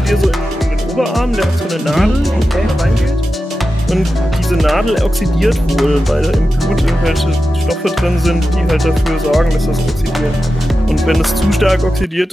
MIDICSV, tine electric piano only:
0, 0, Header, 1, 2, 480
1, 0, Start_track
1, 0, Tempo, 545455
1, 1737, Time_signature, 4, 2, 24, 8
1, 10595, End_track
2, 0, Start_track
2, 0, Title_t, "Tine electric piano"
2, 0, Program_c, 0, 4
2, 59, Note_on_c, 0, 64, 95
2, 59, Note_on_c, 0, 66, 91
2, 59, Note_on_c, 0, 67, 89
2, 59, Note_on_c, 0, 74, 105
2, 277, Note_off_c, 0, 64, 0
2, 277, Note_off_c, 0, 66, 0
2, 277, Note_off_c, 0, 67, 0
2, 277, Note_off_c, 0, 74, 0
2, 297, Note_on_c, 0, 67, 84
2, 298, Note_on_c, 0, 64, 92
2, 298, Note_on_c, 0, 66, 82
2, 298, Note_on_c, 0, 74, 95
2, 1133, Note_off_c, 0, 64, 0
2, 1133, Note_off_c, 0, 66, 0
2, 1133, Note_off_c, 0, 67, 0
2, 1133, Note_off_c, 0, 74, 0
2, 1170, Note_on_c, 0, 67, 89
2, 1171, Note_on_c, 0, 64, 94
2, 1171, Note_on_c, 0, 66, 91
2, 1171, Note_on_c, 0, 78, 108
2, 1252, Note_off_c, 0, 67, 0
2, 1253, Note_off_c, 0, 64, 0
2, 1253, Note_off_c, 0, 66, 0
2, 1253, Note_off_c, 0, 78, 0
2, 1408, Note_on_c, 0, 64, 89
2, 1408, Note_on_c, 0, 66, 83
2, 1408, Note_on_c, 0, 67, 90
2, 1408, Note_on_c, 0, 74, 99
2, 1491, Note_off_c, 0, 66, 0
2, 1491, Note_off_c, 0, 74, 0
2, 1492, Note_off_c, 0, 64, 0
2, 1492, Note_off_c, 0, 67, 0
2, 1737, Note_on_c, 0, 64, 73
2, 1738, Note_on_c, 0, 62, 84
2, 1738, Note_on_c, 0, 66, 77
2, 1738, Note_on_c, 0, 73, 90
2, 1881, Note_off_c, 0, 64, 0
2, 1881, Note_off_c, 0, 73, 0
2, 1882, Note_off_c, 0, 62, 0
2, 1882, Note_off_c, 0, 66, 0
2, 1975, Note_on_c, 0, 64, 90
2, 1975, Note_on_c, 0, 66, 84
2, 1975, Note_on_c, 0, 73, 103
2, 1976, Note_on_c, 0, 62, 95
2, 2195, Note_off_c, 0, 62, 0
2, 2195, Note_off_c, 0, 64, 0
2, 2195, Note_off_c, 0, 66, 0
2, 2195, Note_off_c, 0, 73, 0
2, 2215, Note_on_c, 0, 62, 87
2, 2215, Note_on_c, 0, 64, 82
2, 2215, Note_on_c, 0, 66, 80
2, 2215, Note_on_c, 0, 73, 96
2, 3052, Note_off_c, 0, 62, 0
2, 3052, Note_off_c, 0, 64, 0
2, 3052, Note_off_c, 0, 66, 0
2, 3052, Note_off_c, 0, 73, 0
2, 3086, Note_on_c, 0, 66, 72
2, 3087, Note_on_c, 0, 62, 79
2, 3087, Note_on_c, 0, 64, 71
2, 3088, Note_on_c, 0, 73, 89
2, 3171, Note_off_c, 0, 62, 0
2, 3171, Note_off_c, 0, 64, 0
2, 3171, Note_off_c, 0, 66, 0
2, 3171, Note_off_c, 0, 73, 0
2, 3655, Note_on_c, 0, 62, 87
2, 3655, Note_on_c, 0, 64, 79
2, 3655, Note_on_c, 0, 66, 76
2, 3655, Note_on_c, 0, 73, 94
2, 3800, Note_off_c, 0, 62, 0
2, 3800, Note_off_c, 0, 64, 0
2, 3800, Note_off_c, 0, 66, 0
2, 3800, Note_off_c, 0, 73, 0
2, 3893, Note_on_c, 0, 66, 91
2, 3894, Note_on_c, 0, 64, 87
2, 3894, Note_on_c, 0, 73, 107
2, 3895, Note_on_c, 0, 62, 92
2, 4114, Note_off_c, 0, 66, 0
2, 4114, Note_off_c, 0, 73, 0
2, 4115, Note_off_c, 0, 62, 0
2, 4115, Note_off_c, 0, 64, 0
2, 4136, Note_on_c, 0, 62, 90
2, 4136, Note_on_c, 0, 73, 97
2, 4137, Note_on_c, 0, 64, 79
2, 4137, Note_on_c, 0, 66, 81
2, 4972, Note_off_c, 0, 62, 0
2, 4972, Note_off_c, 0, 73, 0
2, 4973, Note_off_c, 0, 64, 0
2, 4973, Note_off_c, 0, 66, 0
2, 5008, Note_on_c, 0, 64, 70
2, 5008, Note_on_c, 0, 66, 73
2, 5008, Note_on_c, 0, 73, 86
2, 5009, Note_on_c, 0, 62, 77
2, 5091, Note_off_c, 0, 64, 0
2, 5091, Note_off_c, 0, 73, 0
2, 5092, Note_off_c, 0, 62, 0
2, 5092, Note_off_c, 0, 66, 0
2, 5577, Note_on_c, 0, 64, 86
2, 5577, Note_on_c, 0, 66, 77
2, 5577, Note_on_c, 0, 67, 80
2, 5577, Note_on_c, 0, 74, 95
2, 5721, Note_off_c, 0, 64, 0
2, 5721, Note_off_c, 0, 66, 0
2, 5721, Note_off_c, 0, 67, 0
2, 5721, Note_off_c, 0, 74, 0
2, 5816, Note_on_c, 0, 64, 99
2, 5816, Note_on_c, 0, 66, 89
2, 5816, Note_on_c, 0, 67, 89
2, 5816, Note_on_c, 0, 74, 110
2, 6035, Note_off_c, 0, 64, 0
2, 6035, Note_off_c, 0, 66, 0
2, 6035, Note_off_c, 0, 67, 0
2, 6035, Note_off_c, 0, 74, 0
2, 6056, Note_on_c, 0, 66, 81
2, 6057, Note_on_c, 0, 64, 94
2, 6057, Note_on_c, 0, 67, 81
2, 6057, Note_on_c, 0, 74, 98
2, 6892, Note_off_c, 0, 66, 0
2, 6893, Note_off_c, 0, 64, 0
2, 6893, Note_off_c, 0, 67, 0
2, 6893, Note_off_c, 0, 74, 0
2, 6928, Note_on_c, 0, 74, 85
2, 6929, Note_on_c, 0, 66, 69
2, 6929, Note_on_c, 0, 67, 74
2, 6930, Note_on_c, 0, 64, 83
2, 7012, Note_off_c, 0, 64, 0
2, 7012, Note_off_c, 0, 66, 0
2, 7012, Note_off_c, 0, 67, 0
2, 7012, Note_off_c, 0, 74, 0
2, 7498, Note_on_c, 0, 64, 84
2, 7498, Note_on_c, 0, 66, 78
2, 7498, Note_on_c, 0, 67, 76
2, 7498, Note_on_c, 0, 74, 97
2, 7641, Note_off_c, 0, 66, 0
2, 7641, Note_off_c, 0, 74, 0
2, 7642, Note_off_c, 0, 64, 0
2, 7642, Note_off_c, 0, 67, 0
2, 7738, Note_on_c, 0, 64, 98
2, 7738, Note_on_c, 0, 66, 91
2, 7738, Note_on_c, 0, 74, 109
2, 7739, Note_on_c, 0, 67, 88
2, 7957, Note_off_c, 0, 64, 0
2, 7957, Note_off_c, 0, 66, 0
2, 7957, Note_off_c, 0, 67, 0
2, 7957, Note_off_c, 0, 74, 0
2, 7979, Note_on_c, 0, 64, 90
2, 7979, Note_on_c, 0, 66, 77
2, 7980, Note_on_c, 0, 67, 79
2, 7980, Note_on_c, 0, 74, 97
2, 8814, Note_off_c, 0, 64, 0
2, 8814, Note_off_c, 0, 66, 0
2, 8814, Note_off_c, 0, 67, 0
2, 8814, Note_off_c, 0, 74, 0
2, 8849, Note_on_c, 0, 64, 79
2, 8850, Note_on_c, 0, 66, 73
2, 8850, Note_on_c, 0, 67, 72
2, 8850, Note_on_c, 0, 74, 84
2, 8932, Note_off_c, 0, 64, 0
2, 8932, Note_off_c, 0, 66, 0
2, 8932, Note_off_c, 0, 67, 0
2, 8932, Note_off_c, 0, 74, 0
2, 9416, Note_on_c, 0, 62, 85
2, 9416, Note_on_c, 0, 73, 91
2, 9417, Note_on_c, 0, 64, 77
2, 9417, Note_on_c, 0, 66, 79
2, 9560, Note_off_c, 0, 62, 0
2, 9561, Note_off_c, 0, 64, 0
2, 9561, Note_off_c, 0, 66, 0
2, 9561, Note_off_c, 0, 73, 0
2, 9656, Note_on_c, 0, 64, 86
2, 9657, Note_on_c, 0, 62, 97
2, 9657, Note_on_c, 0, 66, 89
2, 9657, Note_on_c, 0, 73, 108
2, 9876, Note_off_c, 0, 62, 0
2, 9876, Note_off_c, 0, 64, 0
2, 9876, Note_off_c, 0, 66, 0
2, 9876, Note_off_c, 0, 73, 0
2, 9898, Note_on_c, 0, 62, 85
2, 9898, Note_on_c, 0, 64, 84
2, 9898, Note_on_c, 0, 66, 84
2, 9898, Note_on_c, 0, 73, 93
2, 10595, Note_off_c, 0, 62, 0
2, 10595, Note_off_c, 0, 64, 0
2, 10595, Note_off_c, 0, 66, 0
2, 10595, Note_off_c, 0, 73, 0
2, 10595, End_track
0, 0, End_of_file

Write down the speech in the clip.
dir so in, in, den Oberarm, der hat so eine mhm, Nadel, die okay. da reingeht. Und diese Nadel oxidiert wohl, weil im Blut ja. irgendwelche Stoffe drin sind, die halt dafür sorgen, dass das oxidiert. Und wenn es zu stark oxidiert